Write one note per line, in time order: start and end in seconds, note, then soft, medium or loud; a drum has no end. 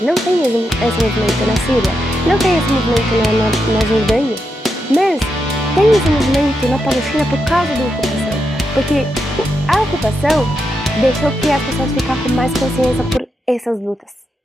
0.00 6.31 E3 medium
0.00 6.31 B3 medium
0.00 6.31 F#4 medium
0.16 snare loud
0.16 ride loud
0.44 ride medium
0.72 0.98 E2 medium
0.72 0.99 E3 loud
0.72 kick loud
0.72 ride loud
1.00 1.52 B1 medium
1.00 1.56 B2 loud
1.00 kick loud
1.00 ride medium
1.28 snare loud
1.28 ride loud
1.55 1.83 E1 medium
1.55 1.82 E2 loud
1.55 kick loud
1.55 ride medium
1.84 2.37 E1 medium
1.84 2.40 E2 loud
1.84 kick loud
1.84 ride loud
2.13 ride medium
2.39 2.92 A1 loud
2.39 2.96 A2 loud
2.39 snare loud
2.39 ride loud
2.68 ride medium
2.96 3.23 A#1 loud
2.96 3.24 A#2 loud
2.96 kick loud
2.96 ride loud
3.24 3.77 A1 medium
3.24 3.80 A2 loud
3.24 kick loud
3.24 ride medium
3.53 snare loud
3.53 ride loud
3.80 4.07 D2 medium
3.80 4.08 D3 loud
3.80 kick loud
3.80 ride medium
4.08 kick loud
4.08 ride medium
4.37 ride medium
4.65 snare loud
4.65 ride loud
4.94 ride medium
5.21 6.02 D2 medium
5.21 6.06 D3 loud
5.21 kick loud
5.21 ride loud
5.50 ride medium
5.78 high tom medium
5.92 snare medium
6.05 6.32 G1 loud
6.05 6.33 G2 loud
6.05 mid tom medium
6.20 snare loud
6.33 6.74 D2 medium
6.33 6.60 D3 medium
6.33 6.61 A3 loud
6.33 6.61 D4 medium
6.33 kick loud
6.33 ride medium
6.62 6.88 D3 medium
6.62 6.88 A3 medium
6.62 6.77 A5 medium
6.62 ride medium
6.79 6.92 E5 medium
6.89 7.10 D2 medium
6.89 7.17 D3 medium
6.89 7.17 A3 medium
6.89 7.17 D4 medium
6.89 7.07 D5 medium
6.89 snare loud
6.89 ride medium
7.07 7.20 E5 medium
7.18 7.38 D2 medium
7.18 7.44 D3 medium
7.18 7.44 A3 medium
7.18 7.34 A5 medium
7.18 ride medium
7.34 7.48 E5 medium
7.46 7.67 F#2 medium
7.46 7.73 D3 medium
7.46 7.72 A3 loud
7.46 7.74 D4 medium
7.46 7.62 D5 medium
7.46 kick loud
7.46 ride medium
7.63 7.76 E5 medium
7.74 7.95 D2 medium
7.74 8.00 D3 medium
7.74 8.00 A3 medium
7.74 7.90 A5 loud
7.74 ride medium
7.91 8.03 E5 medium
8.02 8.23 D2 medium
8.02 8.29 D3 medium
8.02 8.29 A3 medium
8.02 8.17 D5 medium
8.02 snare loud
8.02 ride medium
8.18 8.32 E5 medium
8.31 8.51 D2 medium
8.31 8.58 D3 medium
8.31 8.58 A3 medium
8.31 9.98 D5 medium
8.31 ride medium
8.59 9.00 G1 medium
8.59 8.85 G2 medium
8.59 8.86 D3 loud
8.59 8.87 G3 loud
8.59 kick loud
8.59 ride medium
8.86 9.13 G2 medium
8.86 9.13 D3 medium
8.86 ride medium
9.15 9.36 G1 medium
9.15 9.43 G2 medium
9.15 9.43 D3 medium
9.15 9.43 G3 medium
9.15 snare loud
9.15 ride medium
9.44 9.65 G1 medium
9.44 9.70 G2 medium
9.44 9.70 D3 medium
9.44 ride medium
9.71 9.93 G1 medium
9.71 9.99 G2 medium
9.71 9.99 D3 loud
9.71 10.00 G3 medium
9.71 kick loud
9.71 ride medium
10.00 10.21 G1 medium
10.00 10.26 G2 medium
10.00 10.26 D3 medium
10.00 ride medium
10.28 10.49 G#1 medium
10.28 10.55 G2 medium
10.28 10.55 D3 medium
10.28 10.58 B5 loud
10.28 snare loud
10.28 ride loud
10.56 10.77 A1 medium
10.56 10.83 A2 medium
10.56 10.84 E3 medium
10.56 10.84 A3 medium
10.56 10.72 G5 medium
10.56 ride medium
10.73 10.86 A5 medium
10.85 11.26 A1 medium
10.85 11.12 A2 loud
10.85 11.12 E3 loud
10.85 11.13 A3 loud
10.85 11.01 E5 medium
10.85 kick loud
10.85 ride loud
11.01 11.16 D5 medium
11.13 11.40 A2 medium
11.13 11.40 E3 medium
11.13 11.29 E5 medium
11.13 ride medium
11.29 11.42 A4 medium
11.42 11.63 A1 medium
11.42 11.68 A2 medium
11.42 11.69 E3 medium
11.42 11.69 A3 medium
11.42 11.57 G4 medium
11.42 snare loud
11.42 ride loud
11.57 11.71 A4 medium
11.69 11.91 A1 medium
11.69 11.96 A2 medium
11.69 11.96 E3 medium
11.69 11.84 E4 medium
11.69 ride medium
11.85 11.98 D4 medium
11.98 12.19 C2 medium
11.98 12.25 A2 medium
11.98 12.26 E3 loud
11.98 12.26 A3 medium
11.98 12.27 E4 medium
11.98 kick loud
11.98 ride loud
12.27 12.47 A1 medium
12.27 12.53 A2 medium
12.27 12.53 E3 medium
12.27 13.17 E4 loud
12.27 ride medium
12.54 12.75 A1 medium
12.54 12.81 A2 medium
12.54 12.81 E3 medium
12.54 snare loud
12.54 ride medium
12.82 13.04 F#1 medium
12.82 13.09 A2 medium
12.82 13.09 E3 medium
12.82 ride medium
13.10 13.17 E1 medium
13.10 13.17 E2 medium
13.10 13.17 B2 medium
13.10 13.17 E3 loud
13.10 kick loud
13.10 ride medium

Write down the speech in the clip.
Não tem esse, esse movimento na Síria. Não tem esse movimento na, na, na Jordânia. Mas tem esse movimento na Palestina por causa da ocupação. Porque a ocupação deixou que as pessoas ficassem com mais consciência por essas lutas.